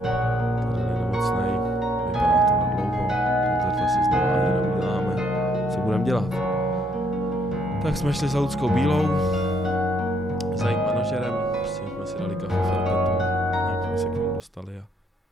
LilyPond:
<<
  \new Staff \with { instrumentName = "Harp" } { \time 6/8 \key fis \major \tempo 4. = 60 << { <fis'' ais''>4. cis'''4 ais''8 | gis''4. fis''4 gis''8 | ges''4 eis''8 ees''4. | cis''2.~ |
cis''8 cis''8 eis''8 fis''4. | dis''4 cis''8 b'4.~ | b'16 dis''16 cis''8 fis''8 ais''4. | } \\ { <ais' cis''>4. <fis'' ais''>4. | <b' dis''>4. <b' dis''>4. | <c'' ees''>4. <a' c''>4. | <fis' ais'>2~ <fis' ais'>8 r8 |
r2. | r2. | r2. | } >> }
  \new Staff \with { instrumentName = "Harp" } { \time 6/8 \key fis \major <ais,, ais cis' fis'>16 ais,16 ais16 cis'16 fis'16 cis'16 ais16 ais,16 cis'16 fis'16 cis'16 ais16 | b,,16 b,16 gis16 b16 dis'16 gis'16 dis'16 b16 gis'16 dis'16 b16 gis16 | c,16 c16 ges16 a16 ges'16 a16 ges'16 a16 ges'16 a16 ges16 c16 | cis,16 cis16 fis16 ais16 cis'16 ais16 cis,16 gis,16 eis16 gis16 cis'16 gis16 |
<fis,, fis,>8 cis'8 dis'8 cis'8 ais8 cis8 | <gis,, gis,>8 eis'8 fis'8 eis'8 cis'8 eis8 | <fis,, fis,>8 cis'8 dis'8 cis'8 ais8 cis8 | }
>>